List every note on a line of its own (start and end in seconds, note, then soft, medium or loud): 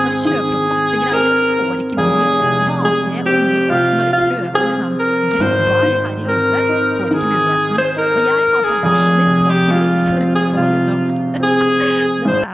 0.00 1.92 G#1 medium
0.00 1.92 G#2 medium
0.00 0.24 D#3 medium
0.00 1.06 G#3 medium
0.00 1.10 C4 medium
0.00 0.22 G#4 loud
0.25 1.92 D#3 medium
0.25 1.15 G#4 medium
1.12 1.94 C4 medium
1.12 1.71 A#4 loud
1.97 5.35 F1 medium
1.97 5.35 F2 medium
1.97 2.79 G#4 loud
2.40 3.67 C3 medium
2.82 4.49 G#3 medium
2.82 3.01 G#4 medium
3.25 4.53 C4 medium
3.25 3.72 G4 medium
3.69 5.35 C3 soft
3.69 4.12 F4 loud
4.13 4.29 F4 medium
4.54 5.37 C4 medium
4.54 4.71 G#4 loud
4.99 5.43 A#4 loud
5.40 8.78 G#1 medium
5.40 8.79 G#2 medium
5.40 5.99 C5 loud
5.82 7.09 D#3 medium
6.25 7.92 C4 medium
6.25 7.01 A#4 loud
6.69 7.94 D#4 medium
7.04 7.15 A#4 medium
7.11 8.78 D#3 medium
7.11 7.76 G#4 loud
7.78 7.87 C5 medium
7.96 8.79 D#4 medium
7.96 8.65 A#4 loud
8.64 8.84 G#4 loud
8.83 12.21 F1 medium
8.83 12.21 F2 medium
8.83 9.51 G#4 loud
9.26 10.54 C3 medium
9.50 9.73 G4 medium
9.68 11.35 G#3 medium
9.68 10.34 F4 loud
10.12 11.38 C4 medium
10.35 10.44 G#4 medium
10.55 12.22 C3 medium
10.55 11.10 F4 medium
11.40 12.22 C4 medium
11.40 12.23 G#4 loud
12.25 12.44 G#1 medium
12.25 12.44 G#2 medium
12.25 12.44 C5 loud